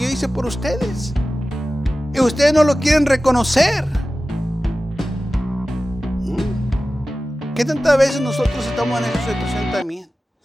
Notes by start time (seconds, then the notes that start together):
0.11 B1 B2 F#3, open hi-hat
0.47 B1 B2 F#3
0.81 B1 B2 G#3, snare, open hi-hat
1.16 B1 B2 G#3, kick
1.51 D2 D3 A3, open hi-hat
1.85 D3 A3, kick
2.21 D2 D3 B3, snare, open hi-hat
2.55 F#2 D3 B3
2.90 E1 E2 B2, kick, open hi-hat
3.24 E1 E2 B2
3.59 E1 E2 C#3, snare, open hi-hat
3.95 E1 E2 C#3, kick
4.29 A1 A2 E3, open hi-hat
4.64 A2 E3, kick
4.98 A1 A2 F#3, snare, open hi-hat
5.33 B1 B2 F#3, kick
5.68 B1 B2 F#3, open hi-hat
6.03 B1 B2 F#3
6.38 B1 B2 G#3, snare, open hi-hat
6.72 C#2 B2 G#3, kick
7.07 D3 A3
7.41 D3 A3
7.76 D3 B3
8.10 D3 B3 D5
8.44 B1 B2 F#3 B3 D4 F#4, kick, crash
8.79 B2 F#3 B3 D4 F#4
8.96 B3 D4 F#4
9.13 B1 B2 F#3 B3 D4 F#4 F#5, snare, open hi-hat
9.48 F#3 B3 D4 F#4
9.65 B3 D4 F#4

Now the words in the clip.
yo hice por ustedes. Y ustedes no lo quieren reconocer. ¿Qué tantas veces nosotros estamos en esa situación también?